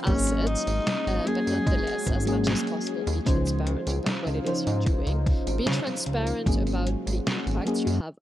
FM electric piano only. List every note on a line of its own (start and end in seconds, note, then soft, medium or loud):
0.05 1.21 F#3 medium
0.05 1.22 A#3 medium
0.05 1.22 C#4 medium
0.05 1.23 G#4 medium
1.25 2.22 F#3 medium
1.25 2.23 A#3 medium
1.25 2.23 C#4 medium
1.25 2.24 G#4 loud
2.25 3.21 F#3 loud
2.25 3.22 A#3 medium
2.25 3.22 C#4 medium
2.25 3.23 G#4 loud
3.25 4.41 F3 medium
3.25 4.42 C#4 medium
3.25 4.42 D#4 medium
3.25 4.43 C5 medium
4.46 4.62 F3 medium
4.46 4.63 C#4 medium
4.46 4.63 D#4 medium
4.46 4.63 C5 medium
6.45 7.61 F#3 medium
6.45 7.62 A#3 medium
6.45 7.62 C#4 medium
6.45 7.63 G#4 medium
7.65 8.01 F#3 medium
7.65 8.01 A#3 medium
7.65 8.01 C#4 medium
7.65 8.01 G#4 loud